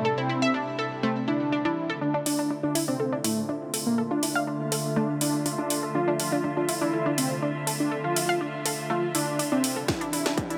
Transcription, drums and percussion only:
2.26 open hi-hat
2.75 open hi-hat
3.24 open hi-hat
3.74 open hi-hat
4.23 open hi-hat
4.72 open hi-hat
5.21 open hi-hat
5.46 open hi-hat
5.70 open hi-hat
6.20 open hi-hat
6.69 open hi-hat
7.18 open hi-hat
7.67 open hi-hat
8.16 open hi-hat
8.66 open hi-hat
9.15 open hi-hat
9.39 open hi-hat
9.64 open hi-hat
9.88 kick, snare, closed hi-hat
10.01 closed hi-hat
10.13 open hi-hat
10.26 snare, closed hi-hat
10.38 kick, closed hi-hat
10.50 closed hi-hat

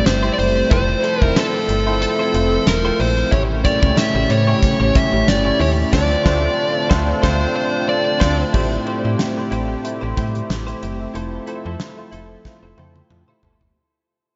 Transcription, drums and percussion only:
0.06 snare, closed hi-hat, tambourine
0.39 open hi-hat
0.71 kick, closed hi-hat
1.04 closed hi-hat
1.22 kick
1.36 snare, closed hi-hat, tambourine
1.69 closed hi-hat
2.02 closed hi-hat
2.34 closed hi-hat
2.67 snare, closed hi-hat, tambourine
3.00 open hi-hat
3.32 kick, closed hi-hat
3.65 kick, closed hi-hat
3.83 kick
3.97 snare, closed hi-hat, tambourine
4.30 closed hi-hat
4.63 kick, closed hi-hat
4.95 kick, closed hi-hat
5.28 snare, closed hi-hat, tambourine
5.61 open hi-hat
5.93 kick, snare, crash
6.26 kick, snare
6.91 kick, snare
7.23 kick, snare
8.21 kick, snare, crash
8.54 kick, crash
8.87 closed hi-hat
9.19 snare, closed hi-hat
9.52 closed hi-hat
9.85 closed hi-hat
10.17 kick, closed hi-hat
10.35 closed hi-hat
10.50 snare, closed hi-hat
10.68 closed hi-hat
10.83 closed hi-hat
11.15 closed hi-hat
11.47 closed hi-hat
11.80 snare, closed hi-hat
12.12 closed hi-hat
12.45 kick, snare
12.78 high tom
12.96 high tom
13.10 mid tom
13.43 floor tom
13.61 floor tom

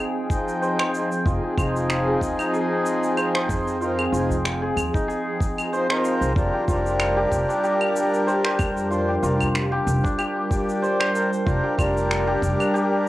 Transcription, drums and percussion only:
0.30 kick, shaker
0.48 shaker
0.63 shaker
0.79 finger snap, claves
0.95 shaker
1.12 shaker
1.26 kick, shaker
1.58 kick, claves, shaker
1.76 shaker
1.90 finger snap, shaker
2.21 kick, shaker
2.39 claves, shaker
2.54 shaker
2.86 shaker
3.03 shaker
3.17 claves, shaker
3.35 finger snap
3.49 kick, shaker
3.68 shaker
3.82 shaker
3.99 claves
4.14 shaker
4.30 udu, shaker
4.45 finger snap, shaker
4.77 claves, shaker
4.94 kick, udu, shaker
5.10 shaker
5.40 kick, shaker
5.58 claves, shaker
5.73 shaker
5.90 finger snap
6.05 shaker
6.22 shaker
6.36 kick, shaker
6.68 kick, shaker
6.86 shaker
7.00 finger snap, claves, shaker
7.32 kick, shaker
7.50 shaker
7.64 shaker
7.81 claves
7.96 shaker
8.14 shaker
8.28 shaker
8.45 finger snap
8.59 kick, claves, shaker
8.77 shaker
8.92 shaker
9.24 shaker
9.41 udu, claves, shaker
9.55 finger snap, shaker
9.88 shaker
10.04 kick, udu, shaker
10.19 claves, shaker
10.51 kick, shaker
10.69 shaker
10.84 shaker
11.00 finger snap, claves
11.15 shaker
11.33 shaker
11.47 kick, shaker
11.79 kick, claves, shaker
11.97 shaker
12.11 finger snap, shaker
12.42 kick, shaker
12.60 claves, shaker
12.76 shaker

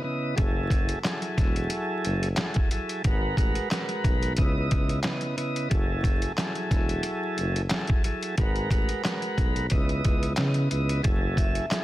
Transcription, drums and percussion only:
0.38 kick, closed hi-hat
0.70 kick, closed hi-hat
0.89 closed hi-hat
1.04 snare, clap, closed hi-hat
1.22 closed hi-hat
1.38 kick, snare, closed hi-hat
1.56 closed hi-hat
1.70 closed hi-hat
2.05 closed hi-hat
2.23 closed hi-hat
2.36 snare, clap, closed hi-hat
2.54 kick, closed hi-hat
2.71 closed hi-hat
2.89 closed hi-hat
3.04 kick, closed hi-hat
3.37 kick, closed hi-hat
3.55 closed hi-hat
3.71 snare, clap, closed hi-hat
3.89 closed hi-hat
4.04 kick, closed hi-hat
4.23 closed hi-hat
4.37 kick, closed hi-hat
4.71 kick, closed hi-hat
4.89 closed hi-hat
5.03 snare, clap, closed hi-hat
5.21 closed hi-hat
5.38 closed hi-hat
5.56 closed hi-hat
5.71 kick, closed hi-hat
6.04 kick, closed hi-hat
6.22 closed hi-hat
6.37 snare, clap, closed hi-hat
6.55 closed hi-hat
6.71 kick, snare, closed hi-hat
6.89 closed hi-hat
7.03 closed hi-hat
7.38 closed hi-hat
7.56 closed hi-hat
7.70 snare, clap, closed hi-hat
7.87 kick, closed hi-hat
8.04 closed hi-hat
8.23 closed hi-hat
8.38 kick, closed hi-hat
8.56 closed hi-hat
8.70 kick, closed hi-hat
8.89 closed hi-hat
9.04 snare, clap, closed hi-hat
9.22 closed hi-hat
9.38 kick, closed hi-hat
9.56 closed hi-hat
9.70 kick, closed hi-hat
9.89 closed hi-hat
10.05 kick, closed hi-hat
10.23 closed hi-hat
10.36 snare, clap, closed hi-hat
10.54 closed hi-hat
10.71 closed hi-hat
10.89 closed hi-hat
11.04 kick, closed hi-hat
11.37 kick, closed hi-hat
11.55 closed hi-hat
11.71 snare, clap, closed hi-hat

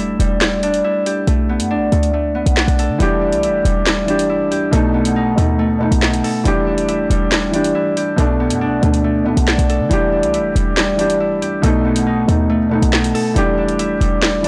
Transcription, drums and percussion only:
0.20 closed hi-hat
0.41 snare, clap
0.63 closed hi-hat
0.74 closed hi-hat
1.06 closed hi-hat
1.27 closed hi-hat
1.60 closed hi-hat
1.92 closed hi-hat
2.03 closed hi-hat
2.46 closed hi-hat
2.57 snare, clap
2.68 closed hi-hat
2.79 closed hi-hat
3.00 closed hi-hat
3.32 closed hi-hat
3.43 closed hi-hat
3.65 closed hi-hat
3.86 snare, clap
4.08 closed hi-hat
4.19 closed hi-hat
4.52 closed hi-hat
4.73 closed hi-hat
5.05 closed hi-hat
5.38 closed hi-hat
5.92 closed hi-hat
6.02 snare, clap
6.13 closed hi-hat
6.24 open hi-hat
6.45 closed hi-hat
6.78 closed hi-hat
6.89 closed hi-hat
7.11 closed hi-hat
7.32 snare, clap
7.54 closed hi-hat
7.64 closed hi-hat
7.97 closed hi-hat
8.18 closed hi-hat
8.50 closed hi-hat
8.83 closed hi-hat
8.94 closed hi-hat
9.37 closed hi-hat
9.48 snare, clap
9.59 closed hi-hat
9.70 closed hi-hat
9.91 closed hi-hat
10.23 closed hi-hat
10.34 closed hi-hat
10.56 closed hi-hat
10.77 snare, clap
10.99 closed hi-hat
11.10 closed hi-hat
11.42 closed hi-hat
11.63 closed hi-hat
11.96 closed hi-hat
12.29 closed hi-hat
12.82 closed hi-hat
12.93 snare, clap
13.04 closed hi-hat
13.15 open hi-hat
13.36 closed hi-hat
13.68 closed hi-hat
13.79 closed hi-hat
14.01 closed hi-hat
14.22 snare, clap

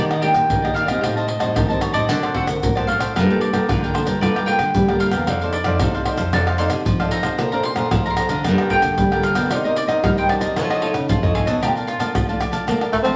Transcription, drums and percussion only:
0.11 pandeiro, tamborim, shaker
0.22 pandeiro
0.34 pandeiro, tamborim, shaker
0.50 pandeiro, shaker, surdo
0.65 pandeiro, tamborim, shaker
0.76 pandeiro, shaker
0.88 pandeiro, tamborim, shaker
1.04 pandeiro, tamborim, shaker, surdo
1.17 pandeiro, shaker
1.28 pandeiro
1.40 pandeiro, tamborim, shaker
1.56 pandeiro, tamborim, shaker, surdo
1.70 pandeiro, shaker
1.81 pandeiro, tamborim, shaker
1.94 pandeiro, shaker
2.09 pandeiro, tamborim, shaker, surdo
2.23 pandeiro, tamborim, shaker
2.34 pandeiro, surdo
2.47 pandeiro, tamborim, shaker
2.63 pandeiro, shaker, surdo
2.77 pandeiro, tamborim, shaker
2.88 pandeiro
3.00 pandeiro, tamborim, shaker
3.16 pandeiro, tamborim, shaker, surdo
3.30 pandeiro, shaker
3.41 pandeiro
3.54 pandeiro, tamborim, shaker
3.69 pandeiro, tamborim, shaker, surdo
3.84 pandeiro, shaker
3.95 pandeiro, tamborim
4.07 pandeiro, shaker
4.23 pandeiro, tamborim, shaker, surdo
4.36 pandeiro, tamborim, shaker
4.48 pandeiro
4.59 pandeiro, tamborim, shaker
4.75 pandeiro, shaker, surdo
4.89 pandeiro, tamborim, shaker
5.00 pandeiro, shaker
5.11 pandeiro, tamborim, shaker
5.27 pandeiro, tamborim, shaker, surdo
5.41 pandeiro, shaker
5.53 pandeiro
5.64 pandeiro, tamborim, shaker
5.79 pandeiro, tamborim, shaker, surdo
5.95 pandeiro, shaker
6.05 pandeiro, tamborim
6.17 pandeiro, shaker
6.33 pandeiro, tamborim, shaker, surdo
6.47 pandeiro, tamborim, shaker
6.58 pandeiro, shaker
6.70 pandeiro, tamborim, shaker
6.86 pandeiro, shaker, surdo
7.00 pandeiro, tamborim, shaker
7.11 pandeiro, shaker
7.23 pandeiro, tamborim, shaker
7.39 pandeiro, tamborim, shaker, surdo
7.52 pandeiro, shaker
7.63 pandeiro
7.76 pandeiro, tamborim, shaker
7.91 pandeiro, tamborim, shaker, surdo
8.06 pandeiro, shaker
8.17 pandeiro, tamborim, shaker
8.29 pandeiro, shaker
8.45 pandeiro, tamborim, shaker, surdo
8.58 pandeiro, tamborim, shaker
8.70 pandeiro, surdo
8.82 pandeiro, tamborim, shaker
8.98 pandeiro, shaker, surdo
9.12 pandeiro, tamborim, shaker
9.23 pandeiro, shaker
9.35 pandeiro, tamborim, shaker
9.51 pandeiro, tamborim, shaker, surdo
9.65 pandeiro, shaker
9.76 pandeiro, shaker
9.89 pandeiro, tamborim, shaker
10.04 pandeiro, tamborim, shaker, surdo
10.18 pandeiro, shaker
10.29 pandeiro, tamborim
10.41 pandeiro, shaker
10.56 pandeiro, tamborim, shaker, surdo
10.71 pandeiro, tamborim, shaker
10.82 pandeiro
10.94 pandeiro, tamborim, shaker
11.09 pandeiro, shaker, surdo
11.23 surdo, pandeiro, shaker
11.35 pandeiro, surdo
11.47 pandeiro, shaker, surdo
11.63 pandeiro, tamborim, shaker, surdo
11.77 pandeiro, shaker
11.88 pandeiro, shaker
12.00 pandeiro, tamborim, shaker
12.15 pandeiro, tamborim, shaker, surdo
12.29 pandeiro, shaker
12.40 pandeiro, tamborim, shaker
12.53 pandeiro, shaker
12.68 pandeiro, tamborim, shaker, surdo
12.81 pandeiro, tamborim, shaker
12.93 pandeiro, shaker, surdo
13.05 pandeiro, tamborim, shaker

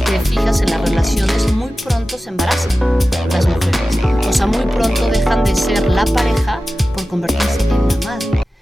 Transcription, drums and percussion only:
0.06 clap, closed hi-hat, cabasa
0.25 closed hi-hat, cabasa
0.37 cross-stick
0.55 kick, cabasa
0.68 closed hi-hat, cabasa
0.86 closed hi-hat, cabasa
0.98 kick
1.17 closed hi-hat, cabasa
1.20 closed hi-hat
1.23 closed hi-hat
1.26 clap, closed hi-hat
1.29 closed hi-hat, cabasa
1.34 closed hi-hat
1.39 closed hi-hat
1.43 kick, closed hi-hat
1.47 cross-stick, closed hi-hat, cabasa
1.78 closed hi-hat, cabasa
1.90 kick, closed hi-hat, cabasa
2.09 closed hi-hat, cabasa
2.39 closed hi-hat, cabasa
2.51 clap, closed hi-hat, cabasa
2.70 closed hi-hat, cabasa
3.00 kick, closed hi-hat, cabasa
3.12 closed hi-hat, cabasa
3.30 closed hi-hat, cabasa
3.43 kick
3.61 clap, closed hi-hat, cabasa
3.74 clap, closed hi-hat, cabasa
3.92 closed hi-hat, cabasa
4.04 kick
4.23 closed hi-hat, cabasa
4.35 kick, closed hi-hat, cabasa
4.53 cross-stick, closed hi-hat, cabasa
4.84 closed hi-hat, cabasa
4.96 closed hi-hat, cabasa
5.14 closed hi-hat, cabasa
5.27 cross-stick
5.45 kick, cabasa
5.57 closed hi-hat, cabasa
5.76 closed hi-hat, cabasa
5.88 kick
6.06 closed hi-hat, cabasa
6.17 clap, closed hi-hat, cabasa
6.36 kick, cross-stick, closed hi-hat, cabasa
6.67 closed hi-hat, cabasa
6.79 kick, closed hi-hat, cabasa
6.98 closed hi-hat, cabasa
7.29 closed hi-hat, cabasa
7.41 clap, closed hi-hat, cabasa
7.59 closed hi-hat, cabasa
7.90 kick, closed hi-hat, cabasa
8.02 closed hi-hat, cabasa
8.20 closed hi-hat, cabasa
8.33 kick

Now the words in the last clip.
te fijas en las relaciones, muy pronto se embarazan las mujeres. O sea, muy pronto dejan de ser la pareja por convertirse en la madre.